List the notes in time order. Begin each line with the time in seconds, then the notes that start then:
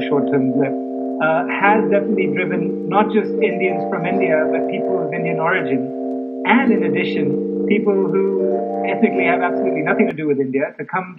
Already playing: C4 G4 A#4 D5 E5
1.60 G3 D4 F4
1.65 A4 A#4
3.20 A#4
3.39 D5
3.51 F5
3.69 G5
4.01 F5
4.11 C4 G4 A#4
4.16 D5 E5
6.60 G3 D4 F4
6.65 A4 A#4
8.20 A#4
8.39 D5
8.51 F5
8.69 G5
9.01 F5
9.11 C4 G4 A#4
9.16 D5 E5